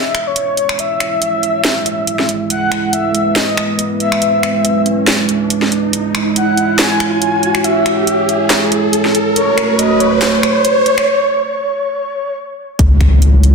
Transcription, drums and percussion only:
0.15 finger snap medium
0.15 closed hi-hat medium
0.36 closed hi-hat medium
0.57 closed hi-hat medium
0.69 finger snap medium
0.79 closed hi-hat medium
1.00 finger snap medium
1.00 closed hi-hat medium
1.22 closed hi-hat medium
1.43 closed hi-hat medium
1.64 snare loud
1.64 closed hi-hat medium
1.86 closed hi-hat medium
2.07 closed hi-hat medium
2.19 snare soft
2.29 closed hi-hat medium
2.50 closed hi-hat medium
2.72 finger snap medium
2.72 closed hi-hat soft
2.93 closed hi-hat medium
3.15 closed hi-hat soft
3.36 snare loud
3.36 closed hi-hat medium
3.57 finger snap medium
3.57 closed hi-hat soft
3.79 closed hi-hat medium
4.00 closed hi-hat soft
4.12 finger snap medium
4.22 closed hi-hat medium
4.43 finger snap medium
4.43 closed hi-hat soft
4.65 closed hi-hat medium
4.86 closed hi-hat soft
5.07 snare loud
5.07 closed hi-hat medium
5.29 closed hi-hat soft
5.50 closed hi-hat medium
5.62 snare soft
5.72 closed hi-hat soft
5.93 closed hi-hat medium
6.15 finger snap medium
6.15 closed hi-hat soft
6.36 closed hi-hat medium
6.57 closed hi-hat medium
6.79 snare loud
6.79 clap medium
6.79 closed hi-hat medium
7.00 finger snap medium
7.00 closed hi-hat medium
7.22 closed hi-hat medium
7.43 closed hi-hat medium
7.55 finger snap medium
7.64 closed hi-hat medium
7.86 finger snap medium
7.86 closed hi-hat medium
8.07 closed hi-hat medium
8.29 closed hi-hat medium
8.50 snare loud
8.50 clap medium
8.50 closed hi-hat medium
8.72 closed hi-hat medium
8.93 closed hi-hat medium
9.05 snare soft
9.15 closed hi-hat medium
9.36 closed hi-hat medium
9.58 finger snap medium
9.58 closed hi-hat medium
9.79 closed hi-hat medium
10.00 closed hi-hat medium
10.22 snare loud
10.22 clap medium
10.22 closed hi-hat medium
10.43 finger snap medium
10.43 closed hi-hat medium
10.65 closed hi-hat medium
10.86 closed hi-hat medium
10.98 finger snap medium
12.79 kick loud
12.79 closed hi-hat medium
13.01 finger snap medium
13.01 kick loud
13.01 closed hi-hat medium
13.22 closed hi-hat medium
13.43 closed hi-hat medium

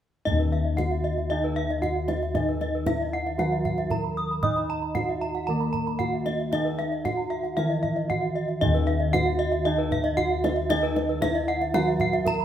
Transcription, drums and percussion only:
0.27 kendang low soft
0.40 kendang slap soft
0.78 kendang high soft
0.78 kendang low soft
0.91 kendang slap soft
1.18 kendang slap soft
1.70 kendang slap soft
1.83 kendang low soft
2.08 kendang high soft
2.23 kendang slap soft
2.35 kendang high soft
2.35 kendang low soft
2.48 kendang slap soft
2.61 kendang high soft
2.86 kendang high soft
2.86 kendang low soft
3.00 kendang slap soft
3.27 kendang slap soft
3.39 kendang high soft
3.65 kendang low soft
3.78 kendang slap soft
3.91 kendang low soft
4.43 kendang low soft
4.56 kendang slap soft
4.95 kendang high soft
4.95 kendang low soft
5.08 kendang slap soft
5.35 kendang slap soft
5.74 kendang low soft
5.87 kendang slap soft
6.00 kendang low soft
6.26 kendang high soft
6.40 kendang slap soft
6.52 kendang high soft
6.52 kendang low soft
6.66 kendang slap soft
6.80 kendang high soft
6.92 kendang slap soft
7.05 kendang high soft
7.05 kendang low soft
7.18 kendang slap soft
7.45 kendang slap soft
7.58 kendang high soft
7.71 kendang slap soft
7.84 kendang low soft
7.97 kendang slap soft
8.10 kendang low soft
8.22 kendang slap soft
8.49 kendang slap soft
8.62 kendang low soft
8.75 kendang slap soft
9.14 kendang high soft
9.14 kendang low soft
9.27 kendang slap soft
9.53 kendang slap soft
9.92 kendang low soft
10.04 kendang slap soft
10.18 kendang low soft
10.44 kendang high soft
10.70 kendang high soft
10.70 kendang low soft
10.84 kendang slap soft
10.96 kendang high soft
11.22 kendang high soft
11.22 kendang low soft
11.35 kendang slap soft
11.62 kendang slap soft
11.74 kendang high soft
12.00 kendang low soft
12.13 kendang slap soft
12.27 kendang low soft

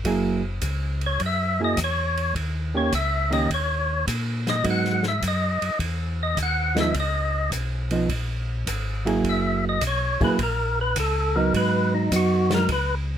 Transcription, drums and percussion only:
0.05 kick soft
0.05 ride medium
0.62 kick soft
0.62 hi-hat pedal medium
0.62 ride medium
1.01 ride soft
1.20 kick soft
1.20 ride medium
1.77 kick soft
1.77 hi-hat pedal medium
1.77 ride medium
2.17 ride soft
2.35 kick soft
2.35 ride medium
2.92 kick soft
2.92 hi-hat pedal medium
2.92 ride medium
3.32 ride medium
3.50 kick soft
3.50 ride medium
4.07 kick soft
4.07 hi-hat pedal medium
4.07 ride medium
4.47 snare soft
4.47 ride soft
4.64 kick soft
4.64 ride medium
4.85 snare soft
5.03 snare soft
5.22 kick soft
5.22 hi-hat pedal soft
5.22 ride medium
5.62 ride medium
5.79 kick soft
5.79 ride medium
6.37 kick soft
6.37 hi-hat pedal soft
6.37 ride medium
6.76 snare medium
6.76 ride soft
6.94 kick soft
6.94 ride medium
7.52 kick soft
7.52 hi-hat pedal medium
7.52 ride medium
7.91 ride medium
8.09 kick soft
8.09 ride medium
8.67 kick soft
8.67 hi-hat pedal medium
8.67 ride medium
9.07 ride soft
9.24 kick soft
9.24 ride medium
9.81 kick soft
9.81 hi-hat pedal medium
9.81 ride medium
10.21 kick medium
10.21 ride medium
10.39 kick soft
10.39 ride medium
10.96 kick soft
10.96 hi-hat pedal medium
10.96 ride medium
11.54 kick soft
11.54 ride medium
12.11 kick soft
12.11 hi-hat pedal medium
12.11 ride medium
12.51 snare medium
12.51 ride medium
12.69 kick soft
12.69 ride medium

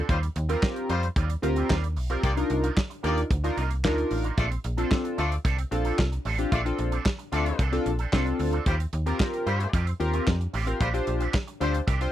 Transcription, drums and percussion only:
0.09 kick loud
0.09 closed hi-hat medium
0.23 closed hi-hat medium
0.36 closed hi-hat medium
0.49 closed hi-hat medium
0.63 kick loud
0.63 snare loud
0.63 clap medium
0.76 closed hi-hat medium
0.90 closed hi-hat medium
1.03 closed hi-hat medium
1.16 kick loud
1.16 closed hi-hat loud
1.30 closed hi-hat medium
1.43 closed hi-hat medium
1.56 closed hi-hat medium
1.70 kick loud
1.70 snare loud
1.70 clap medium
1.84 closed hi-hat medium
1.96 open hi-hat medium
2.10 closed hi-hat medium
2.23 kick loud
2.23 closed hi-hat loud
2.37 closed hi-hat medium
2.50 closed hi-hat medium
2.64 closed hi-hat medium
2.77 kick loud
2.77 snare loud
2.77 clap medium
2.91 closed hi-hat medium
3.04 closed hi-hat medium
3.17 closed hi-hat medium
3.31 kick loud
3.31 closed hi-hat loud
3.44 closed hi-hat medium
3.58 closed hi-hat medium
3.71 closed hi-hat medium
3.85 kick loud
3.85 snare loud
3.85 clap medium
3.98 closed hi-hat soft
4.11 open hi-hat medium
4.24 closed hi-hat medium
4.38 kick loud
4.38 closed hi-hat medium
4.51 closed hi-hat medium
4.64 closed hi-hat medium
4.78 closed hi-hat medium
4.91 kick loud
4.91 snare loud
4.91 clap medium
5.05 closed hi-hat medium
5.18 closed hi-hat medium
5.32 closed hi-hat medium
5.45 kick loud
5.45 closed hi-hat loud
5.58 closed hi-hat medium
5.72 closed hi-hat medium
5.85 closed hi-hat medium
5.99 kick loud
5.99 snare loud
5.99 clap medium
6.12 closed hi-hat soft
6.25 open hi-hat medium
6.39 closed hi-hat medium
6.52 kick loud
6.52 closed hi-hat loud
6.66 closed hi-hat medium
6.79 closed hi-hat medium
6.92 closed hi-hat medium
7.06 kick loud
7.06 snare loud
7.06 clap medium
7.19 closed hi-hat medium
7.33 closed hi-hat medium
7.46 closed hi-hat medium
7.59 kick loud
7.59 closed hi-hat loud
7.73 closed hi-hat medium
7.86 closed hi-hat medium
7.99 closed hi-hat medium
8.13 kick loud
8.13 snare loud
8.13 clap medium
8.27 closed hi-hat soft
8.39 open hi-hat medium
8.53 closed hi-hat medium
8.66 kick loud
8.66 closed hi-hat medium
8.80 closed hi-hat medium
8.93 closed hi-hat medium
9.07 closed hi-hat medium
9.20 kick loud
9.20 snare loud
9.20 clap medium
9.34 closed hi-hat medium
9.47 closed hi-hat medium
9.60 closed hi-hat medium
9.73 kick loud
9.73 closed hi-hat loud
9.87 closed hi-hat medium
10.00 closed hi-hat medium
10.13 closed hi-hat medium
10.27 kick loud
10.27 snare loud
10.27 clap medium
10.41 closed hi-hat soft
10.54 open hi-hat medium
10.67 closed hi-hat soft
10.81 kick loud
10.81 closed hi-hat medium
10.94 closed hi-hat medium
11.07 closed hi-hat medium
11.20 closed hi-hat medium
11.34 kick loud
11.34 snare loud
11.34 clap medium
11.48 closed hi-hat medium
11.61 closed hi-hat medium
11.74 closed hi-hat medium
11.88 kick loud
11.88 closed hi-hat medium
12.01 closed hi-hat medium

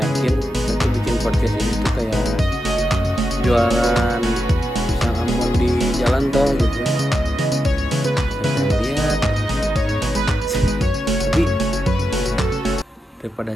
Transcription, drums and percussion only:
0.02 open hi-hat medium
0.15 closed hi-hat medium
0.15 tambourine medium
0.28 kick loud
0.28 closed hi-hat medium
0.28 tambourine soft
0.42 closed hi-hat soft
0.42 tambourine soft
0.55 open hi-hat loud
0.68 closed hi-hat medium
0.68 tambourine medium
0.81 kick loud
0.81 clap loud
0.81 closed hi-hat medium
0.81 tambourine soft
0.94 closed hi-hat soft
0.94 tambourine soft
1.07 open hi-hat medium
1.20 closed hi-hat medium
1.20 tambourine medium
1.34 kick loud
1.34 closed hi-hat medium
1.34 tambourine soft
1.47 closed hi-hat soft
1.47 tambourine soft
1.60 open hi-hat loud
1.73 closed hi-hat medium
1.73 tambourine medium
1.86 kick loud
1.86 clap loud
1.86 closed hi-hat medium
1.86 tambourine soft
1.99 closed hi-hat soft
1.99 tambourine soft
2.13 open hi-hat medium
2.26 closed hi-hat medium
2.26 tambourine medium
2.39 kick loud
2.39 closed hi-hat soft
2.39 tambourine soft
2.52 closed hi-hat soft
2.52 tambourine soft
2.65 open hi-hat loud
2.78 closed hi-hat medium
2.78 tambourine medium
2.92 kick loud
2.92 clap loud
2.92 closed hi-hat medium
2.92 tambourine soft
3.05 closed hi-hat soft
3.05 tambourine soft
3.18 open hi-hat medium
3.31 closed hi-hat medium
3.31 tambourine medium
3.44 kick loud
3.44 closed hi-hat medium
3.44 tambourine soft
3.57 closed hi-hat soft
3.57 tambourine soft
3.71 open hi-hat loud
3.84 closed hi-hat medium
3.84 tambourine medium
3.97 kick loud
3.97 clap loud
3.97 closed hi-hat medium
3.97 tambourine soft
4.10 closed hi-hat soft
4.10 tambourine soft
4.23 open hi-hat medium
4.36 closed hi-hat medium
4.36 tambourine medium
4.49 kick loud
4.49 closed hi-hat soft
4.49 tambourine medium
4.62 closed hi-hat soft
4.62 tambourine soft
4.76 open hi-hat loud
4.89 kick medium
4.89 closed hi-hat medium
4.89 tambourine medium
5.02 kick loud
5.02 clap loud
5.02 closed hi-hat medium
5.02 tambourine medium
5.15 closed hi-hat soft
5.15 tambourine soft
5.28 open hi-hat medium
5.41 closed hi-hat medium
5.41 tambourine medium
5.54 kick loud
5.54 closed hi-hat medium
5.54 tambourine medium
5.68 closed hi-hat soft
5.68 tambourine soft
5.81 open hi-hat loud
5.94 closed hi-hat soft
5.94 tambourine medium
6.07 kick loud
6.07 clap loud
6.07 closed hi-hat soft
6.07 tambourine medium
6.20 closed hi-hat soft
6.20 tambourine soft
6.33 open hi-hat medium
6.46 closed hi-hat soft
6.46 tambourine medium
6.60 kick loud
6.60 closed hi-hat soft
6.60 tambourine soft
6.73 closed hi-hat soft
6.73 tambourine soft
6.86 open hi-hat loud
6.99 closed hi-hat medium
6.99 tambourine medium
7.12 kick loud
7.12 clap loud
7.12 closed hi-hat medium
7.12 tambourine medium
7.25 closed hi-hat soft
7.25 tambourine soft
7.39 open hi-hat medium
7.52 closed hi-hat medium
7.52 tambourine medium
7.65 kick loud
7.65 closed hi-hat soft
7.65 tambourine medium
7.78 closed hi-hat soft
7.78 tambourine soft
7.91 open hi-hat loud
8.04 closed hi-hat soft
8.04 tambourine medium
8.18 kick loud
8.18 clap loud
8.18 closed hi-hat medium
8.18 tambourine medium
8.31 closed hi-hat soft
8.31 tambourine soft
8.44 open hi-hat medium
8.57 closed hi-hat medium
8.57 tambourine medium
8.70 kick loud
8.70 closed hi-hat medium
8.70 tambourine soft
8.84 closed hi-hat soft
8.84 tambourine soft
8.97 open hi-hat loud
9.10 closed hi-hat medium
9.10 tambourine medium
9.23 kick loud
9.23 clap loud
9.23 closed hi-hat medium
9.23 tambourine medium
9.36 closed hi-hat soft
9.36 tambourine soft
9.49 open hi-hat medium
9.63 closed hi-hat medium
9.63 tambourine medium
9.76 kick loud
9.76 closed hi-hat medium
9.76 tambourine soft
9.89 closed hi-hat soft
9.89 tambourine soft
10.02 open hi-hat loud
10.15 closed hi-hat medium
10.15 tambourine medium
10.28 kick loud
10.28 clap loud
10.28 closed hi-hat medium
10.28 tambourine medium
10.41 closed hi-hat soft
10.41 tambourine soft
10.55 open hi-hat medium
10.68 closed hi-hat medium
10.68 tambourine medium
10.81 kick loud
10.81 closed hi-hat medium
10.81 tambourine medium
10.94 closed hi-hat soft
10.94 tambourine soft
11.07 open hi-hat loud
11.20 closed hi-hat medium
11.20 tambourine medium
11.34 kick loud
11.34 clap loud
11.34 closed hi-hat medium
11.34 tambourine medium
11.47 closed hi-hat soft
11.47 tambourine soft
11.60 open hi-hat loud
11.73 closed hi-hat medium
11.73 tambourine medium
11.86 kick loud
11.86 closed hi-hat medium
11.86 tambourine medium
11.99 closed hi-hat soft
11.99 tambourine soft
12.13 open hi-hat loud
12.26 closed hi-hat medium
12.26 tambourine medium
12.39 kick loud
12.39 clap loud
12.39 closed hi-hat medium
12.39 tambourine medium
12.52 closed hi-hat soft
12.52 tambourine soft
12.65 open hi-hat medium
12.78 closed hi-hat medium
12.78 tambourine medium

